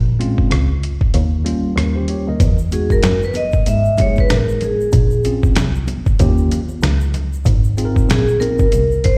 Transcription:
Already playing: A#1
0.19 G#3 C4 C#4 F4, closed hi-hat
0.38 kick
0.51 C#2, cross-stick, closed hi-hat
0.83 closed hi-hat
1.01 kick
1.14 D#2, cross-stick, closed hi-hat
1.44 G3 A#3 C#4 F4, closed hi-hat
1.76 D#2 F4 A#4, cross-stick, closed hi-hat
1.96 G4 C5
2.08 G4 C#5, closed hi-hat
2.28 D#2 A#4 D#5
2.40 E2, kick, closed hi-hat, shaker
2.58 shaker
2.71 G#3 B3 D#4 F#4 G#4, closed hi-hat, shaker
2.90 A#4, kick, shaker
3.03 F#2, snare, closed hi-hat, shaker
3.22 B4, shaker
3.34 D#5, closed hi-hat, high conga, low conga, shaker
3.52 kick, shaker
3.66 G#2 E5, closed hi-hat, high conga, shaker
3.85 shaker
3.98 G#3 B3 D#4 G4 C#5, kick, closed hi-hat, low conga, shaker
4.06 G#4
4.16 kick, high conga, shaker
4.20 B4
4.29 A1 A#4, snare, closed hi-hat, shaker
4.49 shaker
4.61 G#4, closed hi-hat, low conga, shaker
4.81 shaker
4.92 A#1, kick, closed hi-hat, shaker
5.11 shaker
5.24 C4 C#4 F4 G#4, closed hi-hat, shaker
5.43 kick, shaker
5.55 C2, snare, closed hi-hat, shaker
5.75 shaker
5.87 closed hi-hat, high conga, low conga, shaker
6.06 kick, shaker
6.19 D#2 A#3 C#4 F4 G4, kick, closed hi-hat, high conga, shaker
6.38 shaker
6.51 closed hi-hat, low conga, shaker
6.69 high conga, shaker
6.82 C#2, snare, closed hi-hat, shaker
7.01 shaker
7.14 closed hi-hat, low conga, shaker
7.33 shaker
7.45 G#1, kick, closed hi-hat, shaker
7.64 shaker
7.77 C4 D#4 F4 G#4, closed hi-hat, shaker
7.85 A#4
7.96 kick, shaker
8.09 A#1 G#4, snare, closed hi-hat, shaker
8.28 shaker
8.40 C4 D#4 F4 A#4, closed hi-hat, high conga, low conga, shaker
8.58 kick, shaker
8.72 C2, closed hi-hat, high conga, shaker
8.91 shaker
9.04 C5, kick, closed hi-hat, low conga, shaker

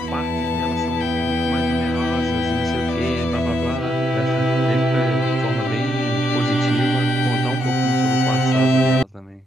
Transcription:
0.07 E2 B3 E4 A5
1.00 G5
1.95 G5
2.88 D5
3.35 E5
3.79 C3 E4 G4 B4
5.22 C5
5.66 B2 D4 D5
6.68 G5
7.61 C3 C4 G4 F#5
8.52 E5

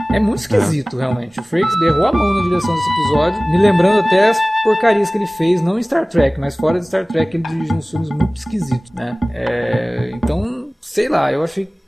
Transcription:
Already playing: A5
0.00 high woodblock
0.10 taiko, taiko mid, taiko high, high woodblock
0.35 taiko mid, taiko high, high woodblock
0.51 taiko high, high woodblock
0.60 taiko rim, taiko high, high woodblock
0.86 taiko rim, taiko high, high woodblock
1.01 taiko high, high woodblock
1.11 taiko mid, taiko high, high woodblock
1.37 taiko rim, taiko high, high woodblock
1.52 taiko high, high woodblock
1.62 E6, taiko mid, taiko high, high woodblock
1.87 taiko, taiko mid, taiko high, high woodblock
2.03 taiko high, high woodblock
2.13 D6, taiko, taiko low-mid, taiko high, high woodblock
2.39 taiko low-mid, taiko high, high woodblock
2.54 D6, taiko low-mid, taiko high, high woodblock
2.63 B5, taiko low-mid, taiko high, high woodblock
2.79 taiko low-mid
2.89 taiko low-mid, taiko high, high woodblock
3.04 taiko low-mid, taiko high, high woodblock
3.14 A5, taiko, taiko low-mid, taiko high, high woodblock
3.40 taiko, taiko high, high woodblock
3.55 taiko low-mid, taiko high, high woodblock
3.65 taiko low-mid, taiko high, high woodblock
3.90 taiko high, high woodblock
4.05 taiko high, high woodblock
6.18 taiko, taiko low-mid, taiko high, high woodblock
6.44 taiko high, high woodblock
6.59 taiko high, high woodblock
6.69 taiko low-mid, taiko high, high woodblock
6.94 high woodblock
7.10 taiko high, high woodblock
7.19 taiko low-mid, taiko high, high woodblock
7.45 taiko rim, high woodblock
7.60 taiko high, high woodblock
7.70 taiko low-mid, taiko high, high woodblock
7.95 taiko low-mid, high woodblock
8.10 taiko high, high woodblock
8.20 taiko, taiko mid, taiko high, high woodblock
8.46 taiko high, high woodblock
8.61 taiko high, high woodblock
8.71 taiko mid, taiko high, high woodblock
8.97 high woodblock
9.12 taiko high, high woodblock
9.22 taiko, taiko mid, taiko high, high woodblock
9.47 taiko rim, high woodblock
9.62 taiko high, high woodblock
9.73 taiko mid, taiko high, high woodblock
9.98 taiko mid, high woodblock
10.13 taiko high, high woodblock
10.23 taiko, taiko low-mid, taiko high, high woodblock
10.38 taiko low-mid

